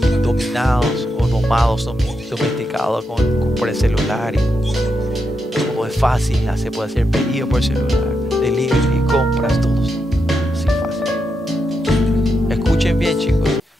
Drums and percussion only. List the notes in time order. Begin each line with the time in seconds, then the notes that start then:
0.02 kick, closed hi-hat
0.41 closed hi-hat
0.64 kick, closed hi-hat
0.82 finger snap, snare, closed hi-hat
1.20 kick, open hi-hat
1.44 closed hi-hat
1.58 kick, closed hi-hat
1.99 kick, closed hi-hat
2.23 closed hi-hat
2.37 finger snap, closed hi-hat
2.41 snare
2.77 closed hi-hat
3.01 closed hi-hat
3.17 kick, closed hi-hat
3.57 closed hi-hat
3.81 kick
3.97 finger snap, snare, closed hi-hat
4.35 kick, closed hi-hat
4.74 closed hi-hat
5.15 closed hi-hat
5.38 closed hi-hat
5.52 finger snap, closed hi-hat
5.57 snare
5.93 closed hi-hat
6.17 closed hi-hat
6.34 kick, closed hi-hat
6.73 closed hi-hat
6.97 kick
7.13 finger snap, snare, closed hi-hat
7.51 kick, closed hi-hat
7.75 closed hi-hat
7.89 kick, closed hi-hat
8.31 closed hi-hat
8.54 closed hi-hat
8.68 finger snap, closed hi-hat
8.72 snare
9.09 closed hi-hat
9.32 closed hi-hat
9.49 kick, closed hi-hat
9.88 closed hi-hat
10.12 kick, closed hi-hat
10.29 finger snap, snare, closed hi-hat
10.67 kick, closed hi-hat
10.91 closed hi-hat
11.06 closed hi-hat
11.47 closed hi-hat
11.71 closed hi-hat
11.85 finger snap, closed hi-hat
11.89 snare
12.26 closed hi-hat
12.66 kick, closed hi-hat
13.05 closed hi-hat
13.29 kick
13.45 finger snap, snare, closed hi-hat